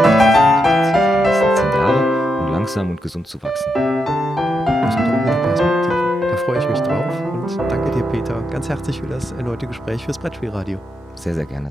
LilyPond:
<<
  \new Staff \with { instrumentName = "Grand piano" } { \time 6/8 \key c \major \tempo 4. = 63 << { <cis'' e''>16 <e'' g''>16 <f'' a''>8 <e'' g''>8 <d'' f''>8 <c'' e''>16 <a' c''>16 <b' d''>16 <g' b'>16 | <g' c''>4. r4 d''8 | e''8 a''8 g''8 f''8 e''8 d''8 | c''8 b'8 c''8 d''8 e''8 r8 |
<c, g, e g c' e' e''>2.~ | <c, g, e g c' e' e''>2. | } \\ { r2. | r2. | g'2. | f'2. |
r2. | r2. | } >> }
  \new Staff \with { instrumentName = "Grand piano" } { \clef bass \time 6/8 \key c \major a,8 cis8 e8 g4. | <c e'>4. r4. | c8 d8 e8 c16 a,16 bes,16 c16 d16 e16 | f4. d16 c16 d16 e16 f16 g16 |
r2. | r2. | }
>>